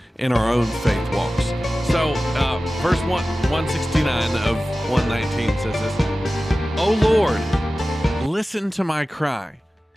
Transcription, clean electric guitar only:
0.36 0.73 F4 medium
0.36 0.72 C#5 loud
0.74 0.87 C#4 medium
0.74 0.86 A#4 medium
0.87 1.13 C4 medium
0.87 1.12 A4 medium
1.12 1.39 C#4 medium
1.12 1.38 A#4 medium
1.38 1.64 F4 medium
1.38 1.64 C5 medium
1.64 1.89 F4 medium
1.64 1.89 C#5 medium
1.90 2.16 F4 medium
1.90 2.15 C5 medium
2.15 2.41 C4 medium
2.15 2.40 A4 medium
2.41 2.78 C4 medium
2.41 2.77 A4 loud
2.80 2.93 A3 medium
2.80 2.92 F4 medium
2.93 3.17 A3 medium
2.93 3.18 E4 medium
3.18 3.44 A3 medium
3.18 3.43 F4 medium
3.44 3.69 C4 medium
3.44 3.69 G4 medium
3.69 3.95 C4 medium
3.69 3.95 A4 medium
3.95 4.44 E4 medium
3.95 4.43 C5 medium
4.46 4.83 G4 medium
4.46 4.82 D5 loud
4.84 4.96 D4 medium
4.84 4.97 A#4 medium
4.97 5.22 D4 medium
4.97 5.23 A4 medium
5.23 5.49 D4 medium
5.23 5.48 A#4 medium
5.48 5.74 G4 medium
5.48 5.74 C5 medium
5.74 6.00 F4 medium
5.74 5.99 D5 medium
5.99 6.26 D4 medium
5.99 6.25 A#4 medium
6.25 6.50 A#3 medium
6.25 6.49 G4 medium
6.51 6.87 A#3 medium
6.51 6.87 G4 loud
6.89 7.03 A3 soft
6.89 7.01 F4 medium
7.02 7.28 G3 soft
7.02 7.27 D#4 medium
7.28 7.53 A3 medium
7.28 7.54 F4 medium
7.53 7.79 A#3 medium
7.53 7.79 G4 medium
7.79 8.05 C4 medium
7.79 8.04 A4 medium
8.04 8.26 D4 medium
8.04 8.26 A#4 medium

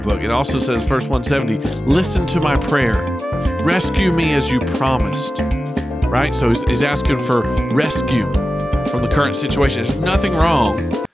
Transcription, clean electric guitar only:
0.10 0.18 D4 medium
0.36 muted clean electric guitar stroke soft
0.49 0.57 C4 medium
0.62 0.71 C4 medium
0.75 muted clean electric guitar stroke soft
1.01 1.09 A3 medium
1.14 muted clean electric guitar stroke soft
1.26 1.35 A3 medium
1.40 1.48 C4 medium
1.65 muted clean electric guitar stroke soft
1.91 1.99 G3 medium
2.03 2.12 G#3 medium
2.30 muted clean electric guitar stroke soft
2.42 2.51 F4 medium
2.56 2.64 D4 medium
2.68 2.77 D4 medium
2.81 muted clean electric guitar stroke soft
3.07 3.16 C4 medium
3.20 muted clean electric guitar stroke soft
3.45 3.54 C4 medium
3.59 3.67 A3 medium
3.72 muted clean electric guitar stroke soft
3.84 3.92 D4 medium
3.96 4.05 C4 medium
4.23 4.31 D4 medium
4.48 muted clean electric guitar stroke soft
4.61 4.70 D4 medium
4.75 4.83 D4 medium
4.88 muted clean electric guitar stroke soft
5.13 5.21 C4 medium
5.27 muted clean electric guitar stroke soft
5.39 5.48 A3 medium
5.52 5.60 C4 medium
5.77 muted clean electric guitar stroke soft
6.04 6.12 D#4 medium
6.17 6.25 D#4 medium
6.42 muted clean electric guitar stroke soft
6.55 6.63 D4 medium
6.68 6.77 C4 medium
6.81 6.89 C4 medium
6.94 muted clean electric guitar stroke soft
7.19 7.28 B3 medium
7.32 muted clean electric guitar stroke soft
7.58 7.66 B3 medium
7.70 7.79 A3 medium
7.83 muted clean electric guitar stroke soft
7.96 8.04 C4 medium
8.08 8.17 B3 medium
8.34 8.43 G3 medium
8.60 muted clean electric guitar stroke soft
8.73 8.82 D4 medium
8.85 8.94 D4 medium
8.99 muted clean electric guitar stroke soft
9.25 9.33 C4 medium
9.37 muted clean electric guitar stroke soft
9.49 9.58 A3 medium
9.62 9.71 C4 medium
9.88 muted clean electric guitar stroke soft
10.14 10.23 D4 medium
10.27 10.36 D4 medium
10.53 muted clean electric guitar stroke soft
10.65 10.74 F4 medium
10.78 10.87 D4 medium
10.91 11.00 D4 medium

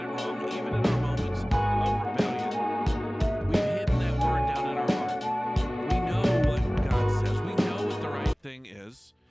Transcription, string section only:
0.00 1.41 B2 loud
0.00 1.41 A3 medium
0.00 1.41 C#4 medium
0.00 1.41 D4 medium
0.00 1.41 F#4 loud
1.51 2.00 G#2 loud
1.51 2.01 B3 medium
1.51 2.01 D#4 medium
1.51 2.01 F#4 loud
1.51 2.01 A#4 medium
2.05 3.76 G#2 loud
2.05 3.76 A#3 medium
2.05 3.76 B3 medium
2.05 3.76 D#4 loud
2.05 3.76 F#4 loud
3.88 4.19 B2 medium
3.88 4.19 A3 medium
3.88 4.19 C#4 medium
3.88 4.20 D4 medium
3.88 4.20 F#4 loud
4.20 4.52 B2 medium
4.20 4.52 A3 medium
4.20 4.53 C#4 medium
4.20 4.53 D4 medium
4.20 4.53 F#4 loud
4.54 5.18 B2 loud
4.54 5.18 A3 medium
4.54 5.18 C#4 medium
4.54 5.18 D4 loud
4.54 5.18 F#4 loud
5.22 6.80 B2 loud
5.22 6.80 A3 medium
5.22 6.80 B3 medium
5.22 6.80 D4 medium
5.22 6.80 F#4 loud
6.91 7.40 G#2 loud
6.91 7.40 B3 medium
6.91 7.40 D#4 medium
6.91 7.40 F#4 loud
6.91 7.40 A#4 medium
7.45 8.33 G#2 loud
7.45 8.33 A#3 medium
7.45 8.33 B3 medium
7.45 8.33 D#4 loud
7.45 8.33 F#4 loud

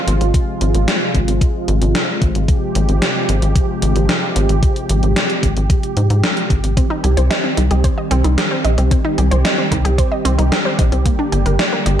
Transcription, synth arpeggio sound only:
6.77 6.88 C4 medium
6.90 6.97 D#4 loud
7.04 7.15 G4 medium
7.17 7.28 C5 medium
7.30 7.41 D#5 medium
7.44 7.55 C4 medium
7.57 7.68 D#4 medium
7.71 7.77 G4 medium
7.84 7.95 C5 medium
7.98 8.04 D#5 medium
8.11 8.22 C4 loud
8.24 8.31 D#4 medium
8.38 8.49 G4 medium
8.51 8.62 C5 medium
8.64 8.75 D#5 medium
8.78 8.84 C4 medium
8.91 9.02 C4 medium
9.05 9.11 D#4 loud
9.18 9.29 G4 medium
9.31 9.42 C5 medium
9.45 9.56 D#5 medium
9.58 9.69 C4 medium
9.71 9.82 D#4 medium
9.85 9.91 G4 medium
9.98 10.09 C5 medium
10.12 10.18 D#5 medium
10.25 10.36 C4 loud
10.38 10.45 D#4 medium
10.52 10.63 G4 medium
10.65 10.76 C5 medium
10.79 10.90 D#5 medium
10.92 10.99 C4 medium
11.06 11.16 A#3 medium
11.19 11.25 D4 loud
11.32 11.43 G4 medium
11.46 11.57 A#4 medium
11.59 11.70 D5 medium
11.73 11.83 A#3 medium
11.86 11.97 D4 medium

